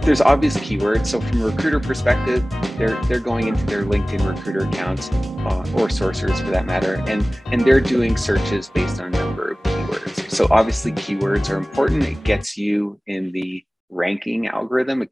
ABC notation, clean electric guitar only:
X:1
M:4/4
L:1/16
Q:"Swing 16ths" 1/4=115
K:Ab
V:1 name="Clean electric guitar"
[B,E_Gc] z2 [B,EGc] z2 [B,EGc] z2 [B,EGc] z4 [B,EGc] [B,EGe] | [B,E_Gc] z2 [B,EGc] z2 [B,EGc] z2 [B,EGc] z4 [B,EGc] [B,EGe] | [B,E_Gc] z2 [B,EGc] z2 [B,EGc] z2 [B,EGc] z4 [B,EGc] [B,EGe] | [B,E_Gc]2 z [B,EGc] z2 [B,EGc] z2 [B,EGc] z4 [B,EGc] [B,EGe] |
[B,E_Gc]2 z [B,EGc]2 z [B,EGc]2 z2 [B,EGc]2 z4 | z [B,FGe] z4 z [B,FGd]2 z [B,FGd] z3 [B,FGd] z |]